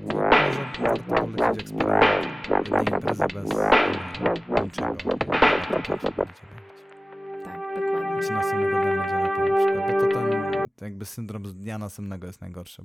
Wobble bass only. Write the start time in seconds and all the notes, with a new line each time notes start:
Already playing: G#1
0.74 A#1
1.59 G#1
2.44 G1
2.87 G1
3.29 G#1
4.14 A#1
5.00 F1
5.85 G1